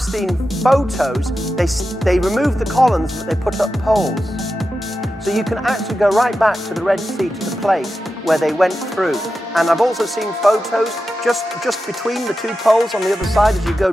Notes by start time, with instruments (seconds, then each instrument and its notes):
Already playing: synth drone A2 A3, ambient pad A4, riser
0.06 synth arpeggio sound G3, ambient pad E5, open hi-hat
0.18 synth arpeggio sound A3, closed hi-hat
0.29 synth arpeggio sound A3, kick, closed hi-hat
0.40 synth arpeggio sound C4
0.50 synth stab E3 A3 C4, synth arpeggio sound G3, open hi-hat
0.56 ambient pad A5
0.61 synth arpeggio sound A3, closed hi-hat
0.72 synth arpeggio sound A4, kick, closed hi-hat
0.83 synth arpeggio sound A3
0.93 synth arpeggio sound G3, open hi-hat
1.05 closed hi-hat
1.15 synth arpeggio sound A3, kick, closed hi-hat
1.26 synth arpeggio sound C4
1.36 synth stab E3 A3 C4, open hi-hat
1.48 closed hi-hat
1.58 kick, closed hi-hat
1.80 synth arpeggio sound G3, open hi-hat
1.91 synth arpeggio sound A3, closed hi-hat
2.01 synth arpeggio sound A3, kick, closed hi-hat
2.12 synth arpeggio sound C4
2.23 synth arpeggio sound G3, open hi-hat
2.34 synth arpeggio sound A3, closed hi-hat
2.44 synth arpeggio sound A4, kick, closed hi-hat
2.55 synth arpeggio sound A3
2.66 synth stab E3 A3 C4, synth arpeggio sound G3, open hi-hat
2.77 closed hi-hat
2.88 synth arpeggio sound A3, kick, closed hi-hat
2.99 synth arpeggio sound C4
3.09 open hi-hat
3.20 ambient pad G5, closed hi-hat
3.31 kick, closed hi-hat
3.52 synth arpeggio sound G3, open hi-hat
3.63 synth arpeggio sound A3, closed hi-hat
3.74 synth arpeggio sound A3, kick, closed hi-hat
3.85 synth arpeggio sound C4
3.96 synth stab E3 A3 C4, synth arpeggio sound G3, open hi-hat
4.07 synth arpeggio sound A3, closed hi-hat
4.17 synth arpeggio sound A4, kick, closed hi-hat
4.28 synth arpeggio sound A3
4.39 synth arpeggio sound G3, open hi-hat
4.50 closed hi-hat
4.60 synth arpeggio sound A3, kick, closed hi-hat
4.71 synth arpeggio sound C4
4.82 open hi-hat
4.93 closed hi-hat
5.03 kick, closed hi-hat
5.25 synth arpeggio sound G3, open hi-hat
5.36 synth arpeggio sound A3, closed hi-hat
5.47 synth arpeggio sound A3, kick, closed hi-hat
5.58 synth arpeggio sound C4
5.68 synth arpeggio sound A3, open hi-hat
5.79 synth arpeggio sound A3, closed hi-hat
5.90 synth arpeggio sound A3, kick, closed hi-hat
6.01 synth arpeggio sound A3
6.11 synth arpeggio sound A3, open hi-hat
6.22 closed hi-hat
6.33 synth arpeggio sound A#3, ambient pad A#5, kick, closed hi-hat
6.44 synth arpeggio sound A#3
6.54 open hi-hat
6.66 closed hi-hat
6.76 kick, closed hi-hat
6.88 ambient pad F5
6.98 synth arpeggio sound G#3, open hi-hat
7.09 synth arpeggio sound C4, closed hi-hat
7.19 synth arpeggio sound A#3, kick, closed hi-hat
7.30 synth arpeggio sound C#4, mid tom
7.41 synth stab F3 A#3 C#4, synth arpeggio sound G#3, open hi-hat
7.52 synth arpeggio sound A#3, closed hi-hat, mid tom
7.62 synth arpeggio sound A#4, kick, closed hi-hat
7.74 synth arpeggio sound A#3, ambient pad C6
7.84 synth arpeggio sound G#3, open hi-hat
7.95 closed hi-hat
8.06 synth arpeggio sound A#3, kick, closed hi-hat
8.17 synth arpeggio sound A#3
8.27 synth stab F3 A#3 C#4, open hi-hat
8.38 closed hi-hat
8.49 kick, closed hi-hat
8.70 synth arpeggio sound G#3, open hi-hat
8.81 synth arpeggio sound C4, closed hi-hat
8.92 synth arpeggio sound A#3, kick, closed hi-hat
9.03 synth arpeggio sound C#4, mid tom
9.14 synth arpeggio sound G#3, open hi-hat
9.25 synth arpeggio sound A#3, closed hi-hat, mid tom
9.35 synth arpeggio sound A#4, kick, closed hi-hat
9.46 synth arpeggio sound A#3
9.57 synth stab F3 A#3 C#4, synth arpeggio sound G#3, open hi-hat
9.68 closed hi-hat
9.78 synth arpeggio sound A#3, kick, closed hi-hat
9.89 synth arpeggio sound A#3
10.00 kick, open hi-hat
10.11 closed hi-hat
10.21 kick, closed hi-hat
10.43 synth arpeggio sound G#3, kick, open hi-hat
10.54 synth arpeggio sound C4, closed hi-hat
10.65 synth arpeggio sound A#3, kick, closed hi-hat
10.76 synth arpeggio sound C#4, mid tom
10.86 synth stab F3 A#3 C#4, synth arpeggio sound G#3, kick, open hi-hat
10.97 synth arpeggio sound A#3, closed hi-hat, mid tom
11.08 synth arpeggio sound A#4, kick, closed hi-hat
11.19 synth arpeggio sound A#3
11.29 synth arpeggio sound G#3, kick, open hi-hat
11.40 closed hi-hat
11.51 synth arpeggio sound A#3, kick, closed hi-hat
11.62 synth arpeggio sound A#3, kick, mid tom
11.72 synth stab F3 A#3 C#4, kick, open hi-hat
11.84 kick, closed hi-hat
11.94 kick, closed hi-hat
12.05 kick
12.16 synth arpeggio sound G#3, kick, open hi-hat
12.27 synth arpeggio sound C4, kick, closed hi-hat
12.37 synth arpeggio sound A#3, kick, closed hi-hat
12.48 synth arpeggio sound C#4, kick, mid tom
12.59 synth arpeggio sound A#3, kick, open hi-hat
12.70 synth arpeggio sound A#3, kick, closed hi-hat, mid tom
12.80 synth arpeggio sound A#3, kick, closed hi-hat
12.91 synth arpeggio sound A#3, kick
13.02 synth stab F3 A#3 C#4, synth arpeggio sound A#3, kick, open hi-hat
13.13 kick, closed hi-hat
13.24 synth arpeggio sound A3, ambient pad A4, kick, closed hi-hat, crash, impact
13.35 synth arpeggio sound A3, ambient pad E5, closed hi-hat
13.45 sub bass A1, open hi-hat
13.56 sub bass A1, closed hi-hat
13.67 kick, clap, closed hi-hat
13.78 closed hi-hat